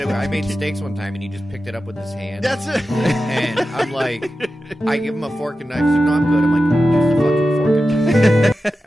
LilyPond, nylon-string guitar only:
\new Staff \with { instrumentName = "Nylon-string guitar" } { \time 6/8 \key e \minor \tempo 4. = 42 << { g'2 g8 g'8 | <dis a dis' fis'>2 a8 g'8 | r4 g16 d'16 r4 c'16 fis'16 | } \\ { g,2. | b,2. | e,8 e8 b,8 d8 a8 a,8 | } >> }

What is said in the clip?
I made steaks one time, and he just picked it up with his hand. That's it. and I'm like, I give him a fork and knife. He's like, No, I'm good. I'm like, Use the fucking fork and knife.